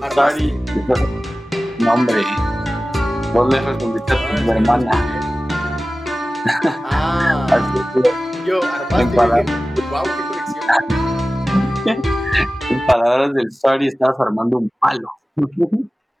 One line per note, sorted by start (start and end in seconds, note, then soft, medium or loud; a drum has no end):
0.11 0.55 F4 medium
0.11 closed hi-hat medium
0.11 shaker medium
0.39 0.83 B1 medium
0.39 kick medium
0.39 closed hi-hat medium
0.67 0.90 D4 medium
0.67 closed hi-hat medium
0.95 1.18 A1 loud
0.95 1.40 G4 medium
0.95 kick medium
0.95 closed hi-hat medium
0.95 shaker soft
1.24 snare soft
1.24 closed hi-hat medium
1.52 1.96 G4 medium
1.52 snare loud
1.52 closed hi-hat medium
1.80 1.95 D4 medium
1.80 closed hi-hat medium
1.96 2.01 E4 loud
2.09 2.91 D4 medium
2.09 2.53 E4 medium
2.09 closed hi-hat medium
2.09 shaker medium
2.38 2.81 A1 medium
2.38 kick medium
2.38 closed hi-hat medium
2.66 2.88 C#4 medium
2.66 snare soft
2.66 closed hi-hat medium
2.94 3.80 A1 medium
2.94 4.61 C#4 medium
2.94 3.38 G4 medium
2.94 kick medium
2.94 closed hi-hat medium
2.94 shaker medium
3.23 closed hi-hat medium
3.51 3.95 G4 medium
3.51 snare loud
3.51 closed hi-hat medium
3.80 closed hi-hat medium
4.08 4.51 E4 medium
4.08 4.97 E4 medium
4.08 kick loud
4.08 closed hi-hat medium
4.08 shaker medium
4.36 4.79 C#2 medium
4.36 snare soft
4.36 closed hi-hat medium
4.36 shaker soft
4.65 4.86 C#4 medium
4.65 closed hi-hat medium
4.65 shaker soft
4.92 5.79 D2 medium
4.92 5.46 D4 medium
4.92 5.36 F4 medium
4.92 kick loud
4.92 closed hi-hat medium
5.22 closed hi-hat medium
5.49 5.93 D4 medium
5.49 5.79 F4 medium
5.49 snare loud
5.49 closed hi-hat medium
5.78 6.06 E4 medium
5.78 closed hi-hat medium
6.06 6.91 D4 medium
6.06 6.50 F4 medium
6.06 closed hi-hat medium
6.35 closed hi-hat medium
6.62 6.84 E4 medium
6.62 closed hi-hat medium
6.91 7.77 C2 medium
6.91 7.48 C4 medium
6.91 7.35 E4 medium
6.91 kick medium
6.91 closed hi-hat medium
7.20 closed hi-hat medium
7.48 7.92 C4 medium
7.48 8.05 D4 medium
7.48 snare loud
7.48 closed hi-hat medium
7.76 closed hi-hat medium
8.05 8.61 E4 medium
8.05 8.49 E4 medium
8.05 closed hi-hat medium
8.33 snare soft
8.33 closed hi-hat medium
8.62 8.84 D4 medium
8.62 8.90 F4 medium
8.62 closed hi-hat medium
8.90 9.76 D2 medium
8.90 9.34 F3 medium
8.90 9.47 E4 medium
8.90 kick medium
8.90 closed hi-hat medium
9.19 closed hi-hat medium
9.47 9.91 D4 medium
9.47 9.55 D4 medium
9.47 snare loud
9.47 closed hi-hat medium
9.76 10.05 C4 medium
9.76 closed hi-hat medium
10.04 10.90 D4 medium
10.04 10.48 F4 medium
10.04 closed hi-hat medium
10.33 closed hi-hat medium
10.61 10.83 E4 medium
10.61 closed hi-hat medium
10.90 11.76 C2 medium
10.90 11.34 E4 loud
10.90 11.43 E4 medium
10.90 kick medium
10.90 closed hi-hat medium
11.19 closed hi-hat soft
11.47 11.91 C4 medium
11.47 12.00 G4 medium
11.47 snare loud
11.47 closed hi-hat medium
11.76 closed hi-hat medium
12.04 12.48 E4 medium
12.04 12.32 G4 medium
12.04 kick loud
12.04 closed hi-hat medium
12.32 12.41 G4 medium
12.32 kick medium
12.32 closed hi-hat medium
12.61 12.83 D4 medium
12.61 12.87 A4 medium
12.61 closed hi-hat medium
12.89 12.93 D2 medium
12.89 12.93 F4 medium
12.89 12.93 G4 medium
12.89 kick medium
12.89 closed hi-hat medium
12.89 shaker medium